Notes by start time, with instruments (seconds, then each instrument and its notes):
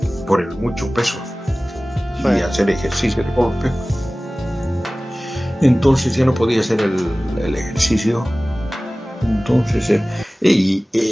0.01 analog synth bass F1, synth keys F3 A3 C4 G4 E5, analog synth pad F3 A4 E5 G5, kick, closed hi-hat
0.50 analog synth bass F1, closed hi-hat
0.78 analog synth bass C2
0.99 clap, closed hi-hat
1.47 analog synth bass C2, tenor saxophone F4, kick, closed hi-hat
1.75 analog synth bass C2
1.96 analog synth pad A5, kick, closed hi-hat
2.44 synth keys F3 A3 C4 G4 E5, closed hi-hat
2.71 analog synth bass F1
2.92 tenor saxophone F4, clap, closed hi-hat
3.40 synth keys F3 A3 C4 G4 E5, closed hi-hat
3.84 tenor saxophone D#4
3.88 analog synth bass A1, synth keys C#3 G3 A3 F4 C5, tenor saxophone C#4, analog synth pad G5 A5, kick, closed hi-hat
4.38 analog synth bass A1, closed hi-hat
4.64 analog synth bass F2
4.86 tenor saxophone C4, clap, closed hi-hat
5.35 analog synth bass F1, tenor saxophone C#4, closed hi-hat
5.61 analog synth bass F2
5.83 kick, closed hi-hat
6.31 synth keys C#3 G3 A3 C4 F4, closed hi-hat
6.80 clap, closed hi-hat
7.07 analog synth bass A1
7.28 synth keys C#3 G3 A3 C4 F4, closed hi-hat
7.75 analog synth bass D2, synth keys F3 G3 A3 C4 E5, tenor saxophone E4, analog synth pad C5 E5, kick, closed hi-hat
8.25 analog synth bass D2, tenor saxophone D4, closed hi-hat
8.52 analog synth bass A1
8.72 clap, closed hi-hat
8.87 tenor saxophone E4
8.97 tenor saxophone D4
9.06 tenor saxophone C4
9.14 tenor saxophone D4
9.21 analog synth bass A1, tenor saxophone F4, kick, closed hi-hat
9.49 analog synth bass A1
9.70 analog synth pad A5, kick, closed hi-hat
10.18 synth keys F3 G3 A3 C4 E4, tenor saxophone G4, closed hi-hat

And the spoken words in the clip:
por el mucho peso Sí. y hacer ejercicio de golpe. Entonces ya no podía hacer el, el ejercicio. Entonces, eh, y,